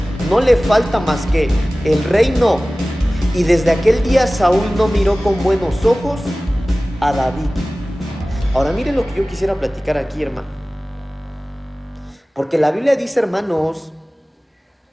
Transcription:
Already playing: fingered electric bass G1
0.19 fingered electric bass G1, snare, ride
0.40 fingered electric bass G1, ride
0.52 kick
0.63 fingered electric bass G1, kick, snare, ride
0.85 fingered electric bass G1, ride
1.06 fingered electric bass G1, snare, ride
1.28 fingered electric bass E1, kick, ride
1.49 fingered electric bass D2, kick, snare, ride
1.70 fingered electric bass D2, ride
1.92 fingered electric bass D2, snare, ride
2.13 fingered electric bass D2, ride
2.25 kick
2.35 fingered electric bass D2, kick, snare, ride
2.57 fingered electric bass D2, ride
2.79 fingered electric bass D2, snare, ride
3.01 fingered electric bass D2, kick, ride
3.21 fingered electric bass G1, kick, snare, ride
3.43 fingered electric bass G1, ride
3.65 fingered electric bass G1, snare, ride
3.87 fingered electric bass G1, ride
3.98 kick
4.09 fingered electric bass G1, kick, snare, ride
4.31 fingered electric bass G1, ride
4.52 fingered electric bass G1, snare, ride
4.73 fingered electric bass B1, snare
4.85 snare
4.95 fingered electric bass C2, kick, snare, crash
5.17 fingered electric bass C2
5.38 fingered electric bass C2, snare, open hi-hat
5.60 fingered electric bass A1
5.71 kick
5.82 fingered electric bass F2, kick, snare, open hi-hat
6.03 fingered electric bass A1
6.25 fingered electric bass E2, snare, open hi-hat
6.47 fingered electric bass B1, kick
6.68 fingered electric bass A#1, kick, snare, open hi-hat
6.91 fingered electric bass A#1
7.11 fingered electric bass A#1, snare, open hi-hat
7.34 fingered electric bass G1
7.45 kick
7.55 fingered electric bass D2, kick, snare, open hi-hat
7.78 fingered electric bass G1
8.00 fingered electric bass D2, snare
8.10 high tom
8.21 fingered electric bass F1, mid tom
8.31 floor tom
8.40 fingered electric bass G1, kick, crash

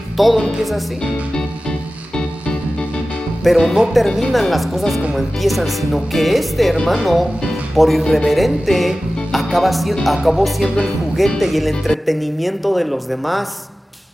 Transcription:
0.06 fingered electric bass A1, high conga, long guiro
0.22 clean electric guitar C#4 E4 A4
0.38 clean electric guitar C#4 E4 A4, high conga, short guiro
0.54 short guiro
0.70 fingered electric bass E2, high conga, long guiro
1.01 fingered electric bass C#2, clean electric guitar C#4 E4 A4, high conga, short guiro
1.19 short guiro
1.33 fingered electric bass D2, clean electric guitar D4 F#4 A4, low conga, long guiro
1.65 fingered electric bass D2, clean electric guitar D4 F#4 A4, low conga, long guiro
2.13 fingered electric bass D2, clean electric guitar D4 F#4 A4, low conga, long guiro
2.46 fingered electric bass D2, clean electric guitar D4 F#4 A4, low conga, long guiro
2.62 fingered electric bass D2, low conga, long guiro
2.78 clean electric guitar D4 F#4 A4
2.93 clean electric guitar D4 F#4 A4, high conga, short guiro
3.10 clean electric guitar D4 F#4 A4, short guiro
3.26 fingered electric bass A1, low conga, long guiro
3.43 high conga
3.58 fingered electric bass F#2, clean electric guitar D4 F#4 B4, high conga, low conga, short guiro
3.75 short guiro
3.91 fingered electric bass A1, low conga, long guiro
4.06 clean electric guitar C#4 E4 A4
4.21 clean electric guitar C#4 E4 A4, high conga, short guiro
4.38 clean electric guitar C#4 E4 G4, short guiro
4.55 fingered electric bass E2, low conga, long guiro
4.86 fingered electric bass C#2, clean electric guitar C#4 E4 A4, high conga, short guiro
5.02 short guiro
5.18 fingered electric bass G1, low conga, long guiro
5.34 clean electric guitar D4 G4 B4
5.50 clean electric guitar D4 G4 B4, high conga, short guiro
5.65 clean electric guitar D4 G4 B4, short guiro
5.82 fingered electric bass D2, low conga, long guiro
6.13 fingered electric bass B1, clean electric guitar D4 G4 D5, high conga, low conga, short guiro
6.30 short guiro
6.46 fingered electric bass G1, low conga, long guiro
6.62 clean electric guitar D4 G4 B4
6.78 clean electric guitar D4 G4 B4, high conga, short guiro
6.94 clean electric guitar D4 G4 B4, short guiro
7.10 fingered electric bass D2, low conga, long guiro
7.27 fingered electric bass A1, high conga
7.42 fingered electric bass B1, clean electric guitar D4 G4 B4, high conga, low conga, short guiro
7.58 fingered electric bass C#2, short guiro
7.74 fingered electric bass D2, long guiro
7.90 clean electric guitar D4 F#4 A4
8.05 clean electric guitar D4 F#4 A4, high conga, short guiro
8.21 clean electric guitar D4 F#4 A4, short guiro
8.38 fingered electric bass A1, low conga, long guiro
8.70 fingered electric bass F#2, clean electric guitar D4 F#4 A4, high conga, low conga, short guiro
8.87 short guiro
9.02 fingered electric bass A1, low conga, long guiro
9.16 clean electric guitar C#4 E4 A4
9.33 clean electric guitar C#4 E4 A4, high conga, short guiro
9.49 clean electric guitar C#4 E4 A4, short guiro
9.66 fingered electric bass E2, low conga, long guiro
9.82 high conga
9.97 fingered electric bass C#2, clean electric guitar C#4 E4 F#4, high conga, low conga, short guiro
10.14 short guiro
10.30 fingered electric bass G1, long guiro
10.45 clean electric guitar D4 G4 B4
10.61 clean electric guitar D4 G4 B4, high conga, short guiro
10.77 clean electric guitar D4 G4 B4, short guiro
10.93 fingered electric bass D2, low conga, long guiro
11.10 high conga
11.25 fingered electric bass B1, clean electric guitar D4 G4 D5, high conga, low conga, short guiro
11.42 short guiro
11.58 fingered electric bass G1, long guiro
11.73 clean electric guitar D4 G4 B4
11.88 clean electric guitar D4 G4 B4, high conga, short guiro

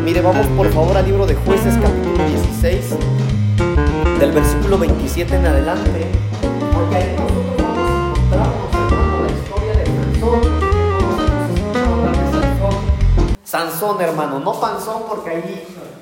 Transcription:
Already playing: upright bass G#1, baritone saxophone E3
0.14 upright bass G#1, kick, hi-hat pedal, ride
0.32 baritone saxophone C#3, ride
0.43 upright bass F1, baritone saxophone C3, kick, ride
0.63 baritone saxophone G#2
0.71 upright bass C2, grand piano F3 G#3 C4 D#4 G#4, kick, hi-hat pedal, ride
0.81 snare
0.88 snare, ride
1.00 upright bass G#1, kick
1.28 upright bass A#1, kick, hi-hat pedal, ride
1.46 grand piano F#3 A#3 C4 D#4 A#4, baritone saxophone A3, ride
1.57 upright bass C2, kick, ride
1.63 baritone saxophone A#3
1.80 baritone saxophone G#3
1.86 upright bass D#2, grand piano F#3 A#3 C4 D#4 A#4, baritone saxophone F#3, kick, hi-hat pedal, ride
2.04 baritone saxophone F3, ride
2.15 upright bass F2, baritone saxophone D#3, kick, ride
2.25 snare
2.31 grand piano F3 A3 C4 D#4 A4, snare
2.44 upright bass A2, kick, hi-hat pedal, ride
2.61 kick
2.72 upright bass A#2, kick, ride
2.90 grand piano G#3 C4 C#4 D#4 A#4
3.00 upright bass C3, kick, hi-hat pedal, ride
3.18 snare, ride
3.29 upright bass G#2, kick, ride
3.58 upright bass C#2, baritone saxophone F3, kick, snare, hi-hat pedal, ride
3.75 baritone saxophone D3, kick
3.86 upright bass F2, kick, snare, ride
3.91 baritone saxophone D#3
4.04 baritone saxophone F3, kick
4.14 upright bass D#2, grand piano G#3 B3 D#4 F4 B4, kick, hi-hat pedal, ride
4.19 baritone saxophone E3
4.32 ride
4.36 baritone saxophone D3
4.42 upright bass A#1
4.61 snare
4.71 upright bass D2, snare, hi-hat pedal
4.89 grand piano F#3 C#4 D#4 F4 A#4, kick, crash
5.00 upright bass D#2
5.09 upright bass C#2
5.19 upright bass A#1
5.28 upright bass C#2, tenor saxophone C#4, kick, hi-hat pedal, ride
5.45 tenor saxophone D#4, ride
5.57 upright bass F2, kick
5.75 snare
5.85 upright bass F#2, grand piano F#3 C#4 D#4 F4 A#4, kick, hi-hat pedal, ride
6.02 ride
6.13 upright bass G#2, kick, ride
6.32 snare
6.42 upright bass A#2, grand piano G#3 B3 C#4 F#4 A#4, tenor saxophone C#4, kick, hi-hat pedal, ride
6.60 tenor saxophone D4, ride
6.72 upright bass G2, kick, ride
6.90 snare
7.00 upright bass E2, kick, hi-hat pedal, ride
7.18 grand piano F#3 A#3 C#4 F4 G#4, ride
7.28 upright bass F#2, kick, ride
7.58 upright bass F2, grand piano F#3 A#3 C#4 F4 G#4, tenor saxophone D#4, kick, hi-hat pedal, ride
7.75 tenor saxophone F4, ride
7.86 upright bass C#2, kick, ride
8.15 upright bass B1, kick, hi-hat pedal, ride
8.33 grand piano D#3 A#3 C4 C#4 G#4, ride
8.43 upright bass A#1, kick, ride
8.54 upright bass G#1
8.63 upright bass F1
8.72 upright bass G#1, tenor saxophone F4, kick, snare, hi-hat pedal, ride
8.89 grand piano D#3 G3 A#3 C#4 F4, tenor saxophone G4, kick, ride
9.01 upright bass D#2, kick
9.17 grand piano D#3 G3 A#3 C#4 F4
9.28 upright bass C#2, kick, hi-hat pedal, ride
9.46 muted upright bass stroke, ride
9.57 upright bass G#1, kick, ride
9.74 kick, ride
9.85 upright bass C2, grand piano D#3 G#3 A#3 C4 G4, hi-hat pedal, ride
10.03 ride
10.14 upright bass D2, kick, ride
10.32 tenor saxophone A#3
10.42 upright bass D#2, tenor saxophone D#4, kick, hi-hat pedal, ride
10.61 tenor saxophone G4, ride
10.71 upright bass F2, tenor saxophone G#4, kick, ride
10.91 tenor saxophone G4
10.99 upright bass G2, grand piano F3 G#3 A#3 D#4 G4, tenor saxophone F4, kick, hi-hat pedal, ride
11.09 snare
11.17 tenor saxophone D#4, muted upright bass stroke, snare
11.27 upright bass A#2, tenor saxophone D4, kick, ride
11.47 tenor saxophone F3
11.56 upright bass F2, tenor saxophone G#3, kick, hi-hat pedal, ride
11.74 tenor saxophone B3, snare, ride
11.85 upright bass D#2, tenor saxophone A#3, kick, ride
12.03 grand piano D#3 F#3 G#3 C#4 F4, tenor saxophone B3
12.14 upright bass C#2, tenor saxophone C#4, kick, hi-hat pedal, ride
12.32 tenor saxophone D#4, snare
12.42 upright bass A#1, tenor saxophone C#4, kick, ride
12.71 upright bass F#1, kick, snare, hi-hat pedal, ride
12.89 kick
13.00 upright bass F1, kick, ride
13.17 grand piano D#3 F3 G#3 B3 F4, snare
13.28 upright bass G#1, kick, hi-hat pedal, ride

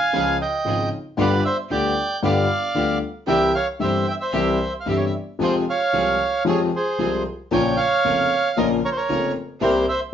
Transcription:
Already playing: bandoneon F5 G#5
0.13 grand piano C#2 C#3 F3 G#3 F4, string section C#4 F4 G#4
0.42 bandoneon D#5 G5
0.65 grand piano G#1 G#2 C#3 F3 G#3 F4, string section C#4 F4 G#4
1.17 grand piano G1 G2 D3 G3 B3 F4, string section B3 F4 G4, bandoneon B4 D5
1.45 bandoneon C5 E5
1.69 grand piano D2 D3 G3 B3 F4, string section B3 F4 G4, bandoneon D5 G5
2.23 grand piano G1 G2 D3 G3 B3 F4, string section B3 F4 G4, bandoneon D5 F5
2.75 grand piano D2 D3 G3 B3 F4, string section B3 F4 G4
3.26 grand piano C2 C3 E3 G3 E4, string section C4 E4 G4, bandoneon E5 G5
3.55 bandoneon C#5 F5
3.79 grand piano G1 G2 C3 E3 G3 E4, string section C4 E4 G4, bandoneon E5
3.84 bandoneon C5
4.07 bandoneon E5 G5
4.20 bandoneon C5 E5
4.32 grand piano C2 C3 E3 G3 E4, string section C4 E4 G4
4.80 bandoneon F5
4.86 grand piano G1 G2 C3 E3 G3 E4, string section C4 E4 G4, bandoneon E5
4.97 bandoneon C#5
5.06 bandoneon E5
5.39 grand piano F2 C3 F3 G#3 F4, string section C4 F4 G#4
5.44 bandoneon C5 G5
5.70 bandoneon C#5 F5
5.93 grand piano C2 C3 F3 G#3 F4, string section C4 F4 G#4
6.45 grand piano F2 C3 F3 G#3 F4, string section C4 F4 G#4, bandoneon G#4
6.49 bandoneon C#5
6.76 bandoneon G#4 C5
6.99 grand piano C2 C3 F3 G#3 F4, string section C4 F4 G#4
7.51 grand piano A#1 A#2 C#3 F3 A#3 F4, string section C#4 F4 A#4, bandoneon C#5 G5
7.77 bandoneon C#5 F5
8.04 grand piano F1 F2 C#3 F3 A#3 F4, string section C#4 F4 A#4
8.57 grand piano A#1 A#2 C#3 F3 A#3 F4, string section C#4 F4 A#4, bandoneon A#4 D#5
8.85 bandoneon A#4 C#5
8.92 bandoneon C5
8.97 bandoneon A#4 C#5
9.08 grand piano F1 F2 C#3 F3 A#3 F4, string section C#4 F4 A#4
9.60 grand piano C2 C3 G3 A#3 E4, string section C4 E4 A#4, bandoneon G4 C5
9.89 bandoneon C5 E5

